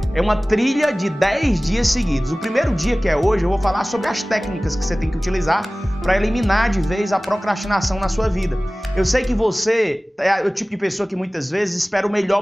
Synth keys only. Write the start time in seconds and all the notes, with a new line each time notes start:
Already playing: C4 A4
0.02 G3 A3 E4
1.63 F#3 C#4 E4
3.22 A3 B3 F#4
3.62 B3 G4
4.02 D4 A4
4.42 D4 B4
4.82 G3 A#3 D4 F4 G4
6.02 A3 F4
6.42 G3 A3 E4
8.03 F#3 C#4 E4